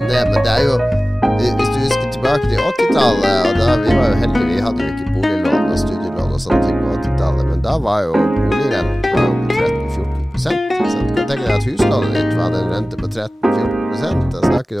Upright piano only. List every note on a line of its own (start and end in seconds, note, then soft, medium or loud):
0.00 0.15 C#5 loud
0.13 0.37 D#5 loud
0.36 0.59 C#5 medium
0.57 0.81 B4 medium
0.79 1.21 D#5 medium
1.22 2.19 G#3 medium
1.22 2.19 A#3 medium
1.22 2.19 C4 medium
1.22 2.20 D#4 medium
1.22 2.20 G5 medium
2.89 3.61 G#3 medium
2.89 3.61 A#3 medium
2.89 3.62 C4 medium
2.89 3.62 D#4 medium
2.89 2.97 G4 medium
2.96 3.65 G#4 medium
3.86 4.83 G#3 medium
3.86 4.83 A3 medium
3.86 4.84 C#4 medium
3.86 4.84 D#4 medium
3.86 4.84 F4 medium
5.52 6.25 G#3 medium
5.52 6.25 A3 medium
5.52 6.25 C#4 medium
5.52 6.25 D#4 medium
5.52 6.25 F4 medium
6.50 7.47 G#3 medium
6.50 7.47 C4 medium
6.50 7.47 C#4 medium
6.50 7.47 D#4 medium
6.50 7.48 F4 loud
8.14 8.88 G#3 medium
8.14 8.88 C4 medium
8.14 8.88 C#4 medium
8.14 8.88 D#4 medium
8.14 8.88 G#4 medium
9.13 10.10 G#3 medium
9.13 10.10 A#3 medium
9.13 10.10 C#4 medium
9.13 10.11 D#4 medium
9.13 9.23 F4 medium
9.21 10.14 F#4 medium
10.80 11.52 G#3 medium
10.80 11.52 A#3 medium
10.80 11.53 C#4 medium
10.80 11.53 D#4 medium
10.80 11.53 G#4 medium
11.79 12.75 G#3 medium
11.79 12.75 A#3 medium
11.79 12.75 C4 medium
11.79 12.75 D#4 medium
11.79 12.76 G4 medium
13.43 14.16 G#3 medium
13.43 14.16 A#3 medium
13.43 14.16 C4 medium
13.43 14.17 D#4 medium
13.43 14.17 G4 loud
14.43 14.58 F3 loud
14.43 14.58 A3 medium
14.43 14.58 C#4 medium
14.43 14.58 D#4 medium
14.43 14.51 F#4 medium
14.50 14.58 G#4 medium